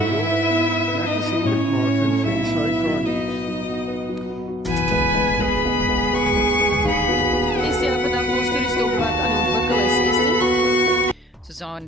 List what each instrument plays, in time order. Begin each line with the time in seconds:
Already playing: grand piano G#2, cello E4, violin E5
0.14 grand piano E4
0.32 grand piano B4
0.50 grand piano B3
0.68 grand piano E4
0.88 grand piano B4
1.06 grand piano B3, cello D#4, violin D#5
1.26 grand piano E4
1.44 grand piano A2, cello C#4, violin C#5
1.64 grand piano E4
1.83 grand piano C#5
2.04 grand piano A3
2.24 grand piano B1, cello E4, violin E5
2.45 grand piano B3
2.65 grand piano B4
2.86 grand piano F#3
3.06 grand piano B3, cello D#4, violin D#5
3.28 grand piano B4
3.48 grand piano F#3
3.70 grand piano B3
3.88 grand piano B4
4.09 grand piano F#3
4.29 grand piano B3
4.47 grand piano F#4
4.65 grand piano E2, cello B4, violin G#5
4.91 grand piano G#3 B3 B4
5.14 grand piano G#3 B3 B4
5.39 grand piano G#3 B3 B4, cello G#4, violin B5
5.65 grand piano G#3 B3 B4
5.88 grand piano G#3 B3 B4
6.12 grand piano G#3 B3 B4, violin C#6
6.36 grand piano G#3 B3 B4
6.60 grand piano G#3 B3 B4
6.84 grand piano D#2, violin B5
7.08 grand piano B3 F#4 B4
7.32 grand piano B3 F#4 B4
7.56 grand piano B3 F#4 B4, cello A4, violin F#5
7.80 grand piano B3 F#4 B4
7.93 cello B4
8.04 grand piano B3 F#4 B4
8.27 grand piano B3 F#4 B4
8.51 grand piano B3 F#4 B4
8.75 grand piano B3 F#4 B4
8.98 grand piano D#2, cello F#4, violin A5
9.22 grand piano B3 F#4 B4
9.46 grand piano B3 F#4 B4
9.70 grand piano B3 F#4 B4, cello G#4, violin B5
9.95 grand piano B3 F#4 B4
10.06 cello A4
10.18 grand piano B3 F#4 B4
10.40 grand piano B3 F#4 B4, cello F#4, violin C#6
10.64 grand piano B3 F#4 B4
10.86 grand piano B3 F#4 B4